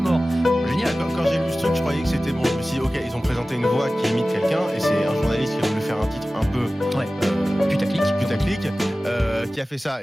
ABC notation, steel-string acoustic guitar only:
X:1
M:4/4
L:1/8
Q:"Swing 16ths" 1/4=75
K:D
V:1 name="Steel-string acoustic guitar" clef=bass
E,, G, E, E E,, G, E, E | D, A, A, E D, A, A, E | G,, B, G, D G,, B, G, D |]